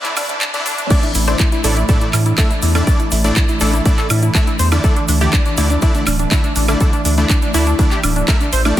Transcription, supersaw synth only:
0.00 0.12 D3 loud
0.00 0.12 A3 medium
0.00 0.12 D4 medium
0.00 0.12 E4 medium
0.00 0.12 D5 loud
0.17 0.29 D3 loud
0.17 0.29 A3 medium
0.17 0.29 D4 medium
0.17 0.29 E4 medium
0.17 0.29 D5 loud
0.54 0.73 D3 medium
0.54 0.73 A3 medium
0.54 0.73 D4 medium
0.54 0.73 E4 medium
0.54 0.73 D5 medium
0.91 1.03 A2 medium
0.91 1.03 A3 medium
0.91 1.03 D4 medium
0.91 1.03 E4 medium
0.91 1.03 D5 medium
1.28 1.47 A2 medium
1.28 1.47 A3 medium
1.28 1.47 D4 medium
1.28 1.47 E4 medium
1.28 1.47 D5 medium
1.64 1.77 A2 medium
1.64 1.77 A3 medium
1.64 1.77 D4 medium
1.64 1.77 E4 medium
1.64 1.77 D5 loud
1.89 2.08 A2 medium
1.89 2.08 A3 medium
1.89 2.08 D4 medium
1.89 2.08 E4 medium
1.89 2.08 D5 loud
2.38 2.50 A2 medium
2.38 2.50 A3 medium
2.38 2.50 D4 medium
2.38 2.50 E4 medium
2.38 2.50 E5 medium
2.75 2.85 A2 medium
2.75 2.85 A3 medium
2.75 2.85 D4 medium
2.75 2.85 E4 medium
2.75 2.85 D5 medium
2.87 3.00 A2 medium
2.87 3.00 A3 medium
2.87 3.00 D4 medium
2.87 3.00 E4 medium
2.87 3.00 D5 medium
3.24 3.44 A2 medium
3.24 3.44 A3 medium
3.24 3.44 D4 medium
3.24 3.44 E4 medium
3.24 3.44 D5 medium
3.61 3.73 A2 loud
3.61 3.73 A3 medium
3.61 3.73 D4 medium
3.61 3.73 E4 medium
3.61 3.73 D5 loud
3.86 4.05 A2 loud
3.86 4.05 A3 medium
3.86 4.05 D4 medium
3.86 4.05 E4 medium
3.86 4.05 D5 loud
4.35 4.47 A2 medium
4.35 4.47 A3 medium
4.35 4.47 D4 medium
4.35 4.47 E4 medium
4.35 4.47 E5 medium
4.72 4.82 D3 medium
4.72 4.82 A3 medium
4.72 4.82 D4 medium
4.72 4.82 E4 medium
4.72 4.82 D5 medium
4.84 4.96 D3 medium
4.84 4.96 A3 medium
4.84 4.96 D4 medium
4.84 4.96 E4 medium
4.84 4.96 D5 medium
5.21 5.40 D3 medium
5.21 5.40 A3 medium
5.21 5.40 D4 medium
5.21 5.40 E4 medium
5.21 5.40 D5 medium
5.58 5.70 D3 loud
5.58 5.70 A3 medium
5.58 5.70 D4 medium
5.58 5.70 E4 medium
5.58 5.70 D5 loud
5.82 6.02 D3 loud
5.82 6.02 A3 medium
5.82 6.02 D4 medium
5.82 6.02 E4 medium
5.82 6.02 D5 loud
6.31 6.44 D3 medium
6.31 6.44 A3 medium
6.31 6.44 D4 medium
6.31 6.44 E4 medium
6.31 6.44 E5 medium
6.69 6.79 D3 medium
6.69 6.79 A3 medium
6.69 6.79 D4 medium
6.69 6.79 E4 medium
6.69 6.79 D5 medium
6.81 6.93 D3 medium
6.81 6.93 A3 medium
6.81 6.93 D4 medium
6.81 6.93 E4 medium
6.81 6.93 D5 medium
7.18 7.37 D3 medium
7.18 7.37 A3 medium
7.18 7.37 D4 medium
7.18 7.37 E4 medium
7.18 7.37 D5 medium
7.54 7.67 D3 loud
7.54 7.67 A3 medium
7.54 7.67 D4 medium
7.54 7.67 E4 medium
7.54 7.67 D5 loud
7.79 7.99 D3 loud
7.79 7.99 A3 medium
7.79 7.99 D4 medium
7.79 7.99 E4 medium
7.79 7.99 D5 loud
8.28 8.41 D3 medium
8.28 8.41 A3 medium
8.28 8.41 D4 medium
8.28 8.41 E4 medium
8.28 8.41 E5 medium
8.65 8.76 A3 medium
8.65 8.76 D4 medium
8.65 8.76 E4 medium
8.65 8.76 D5 medium

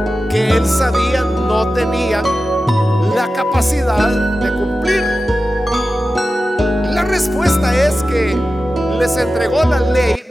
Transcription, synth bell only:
0.00 0.55 F#6 loud
0.51 0.95 E6 loud
0.95 2.28 D#6 medium
2.25 2.69 C#6 medium
2.69 3.51 B5 medium
4.00 4.88 F#6 loud
4.87 5.69 G#6 loud
5.67 5.72 D6 medium
5.74 6.18 D#6 medium
6.18 7.51 F#6 loud
7.48 10.15 E6 medium

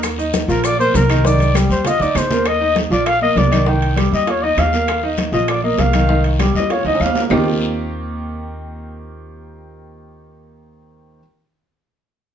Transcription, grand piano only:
0.00 0.13 A#3 medium
0.00 0.13 A#4 medium
0.18 0.43 D#4 medium
0.18 0.43 D#5 medium
0.48 0.73 F3 medium
0.48 0.74 F4 medium
0.78 1.03 A#3 medium
0.78 1.04 A#4 medium
1.10 1.22 D#3 medium
1.10 1.22 D#4 medium
1.24 1.49 D#3 medium
1.24 1.49 D#4 medium
1.55 1.80 G3 medium
1.55 1.80 G4 medium
1.86 1.98 F4 medium
1.86 1.98 F5 medium
2.01 2.25 D#4 medium
2.01 2.25 D#5 medium
2.31 2.56 A#3 medium
2.31 2.56 A#4 medium
2.61 2.86 D#4 medium
2.61 2.86 D#5 medium
2.91 3.16 F3 medium
2.91 3.16 F4 medium
3.21 3.46 A#3 medium
3.21 3.46 A#4 medium
3.51 3.64 D#3 medium
3.51 3.64 D#4 medium
3.66 3.91 D#3 medium
3.66 3.92 D#4 medium
3.96 4.21 G3 medium
3.96 4.22 G4 medium
4.27 4.40 F4 medium
4.27 4.40 F5 medium
4.43 4.68 D#4 medium
4.43 4.68 D#5 medium
4.73 4.98 A#3 medium
4.73 4.98 A#4 medium
5.03 5.28 D#4 medium
5.03 5.28 D#5 medium
5.33 5.58 F3 medium
5.33 5.58 F4 medium
5.64 5.89 A#3 medium
5.64 5.89 A#4 medium
5.94 6.06 D#3 medium
5.94 6.07 D#4 medium
6.10 6.34 D#3 medium
6.10 6.34 D#4 medium
6.40 6.65 G3 medium
6.40 6.65 G4 medium
6.70 6.82 F4 medium
6.70 6.83 F5 medium
6.86 7.10 D#4 medium
6.86 7.11 D#5 medium
7.16 7.28 A#3 medium
7.16 7.28 A#4 medium
7.30 11.19 D#3 medium
7.30 11.19 A#3 medium
7.30 11.19 C4 medium
7.30 11.19 D#4 medium
7.30 11.20 F4 medium
7.30 11.20 G4 medium

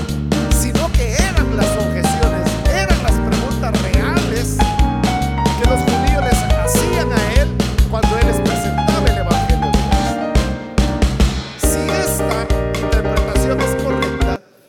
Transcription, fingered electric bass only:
0.09 0.45 D2 medium
0.52 0.88 C2 medium
0.94 1.15 A#1 medium
1.19 1.34 A1 medium
1.37 1.74 G#1 medium
1.79 2.16 D#2 medium
2.23 2.59 A1 loud
2.66 2.86 C2 medium
2.90 3.06 B1 medium
3.08 3.45 A#1 medium
3.50 3.87 C2 medium
3.94 4.30 A#1 medium
4.35 4.72 G#1 medium
4.79 5.16 B1 loud
5.21 5.58 C#2 medium
5.64 5.85 D#2 loud
5.89 6.05 E2 medium
6.07 6.28 A#1 loud
6.51 6.87 G#1 medium
6.92 7.29 A#1 medium
7.36 7.72 B1 medium
7.78 7.99 C2 medium
8.03 8.19 B1 medium
8.22 8.58 A#1 loud
8.64 8.85 D2 medium
8.88 9.04 C2 loud
9.07 9.43 G#1 loud
9.49 9.70 D2 medium
9.74 9.89 C#2 loud
9.92 10.09 C2 loud
10.35 10.52 C2 medium
10.78 10.95 C2 loud
11.02 11.14 C2 loud
11.21 11.37 C2 loud
11.64 12.00 D#2 medium
12.07 12.43 C2 medium
12.50 12.86 A#1 medium
12.93 13.29 C2 medium
13.36 13.72 C2 medium
13.78 14.15 D2 medium
14.21 14.36 D#2 medium

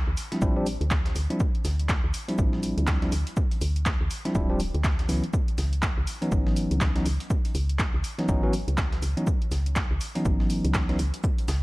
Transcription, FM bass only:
0.07 0.16 D2 medium
0.42 0.78 A1 medium
0.81 1.13 D2 medium
1.16 1.28 D2 medium
1.65 2.00 D2 loud
2.04 2.12 D2 medium
2.39 2.74 A1 medium
2.78 3.10 D2 medium
3.12 3.25 D2 medium
3.61 3.97 D2 loud
4.01 4.09 D2 medium
4.35 4.71 D1 loud
4.74 5.07 D2 loud
5.09 5.21 C#2 medium
5.58 5.94 C#2 medium
5.97 6.06 C#2 medium
6.32 6.68 G#1 medium
6.71 7.03 C#2 medium
7.06 7.18 C#2 medium
7.55 7.91 C#2 loud
7.94 8.03 C#2 medium
8.29 8.64 G#1 medium
8.68 9.00 C#2 medium
9.02 9.15 C#2 medium
9.51 9.87 C#2 medium
9.91 9.99 C#2 medium
10.25 10.61 G#1 medium
10.64 10.97 C#2 medium
10.99 11.12 C#2 medium
11.48 11.63 C#2 loud

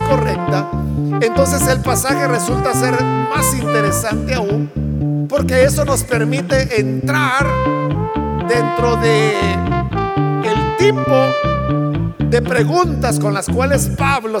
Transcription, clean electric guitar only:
0.11 0.26 D3 medium
0.35 0.43 F3 medium
0.49 0.63 D3 medium
1.36 1.51 E3 medium
1.61 1.75 D3 medium
1.86 2.01 E3 medium
2.09 2.24 D3 loud
2.35 2.43 F3 medium
2.48 2.63 D3 medium
3.35 3.50 E3 medium
3.62 3.77 D3 medium
3.87 4.02 E3 medium
4.11 4.26 D3 medium
4.36 4.44 F3 medium
4.50 4.65 D3 medium
5.38 5.52 E3 medium
5.62 5.77 D3 loud
5.88 6.03 E3 medium
6.12 6.27 D3 medium
6.38 6.46 F3 medium
6.50 6.65 D3 medium
7.40 7.55 E3 medium
7.66 7.80 D3 medium
7.91 8.06 E3 medium
8.16 8.30 D3 medium
8.41 8.48 F3 medium
8.54 8.69 D3 medium
9.42 9.57 E3 medium
9.67 9.82 D3 medium
9.93 10.08 E3 medium
10.18 10.33 D3 medium
10.44 10.51 F3 medium
10.57 10.71 D3 medium
11.45 11.60 E3 medium
11.71 11.85 D3 medium
11.95 12.10 E3 medium
12.21 12.36 D3 medium
12.46 12.54 F3 medium
12.59 12.74 D3 medium
13.49 13.64 E3 medium
13.74 13.88 D3 medium
14.00 14.14 E3 medium

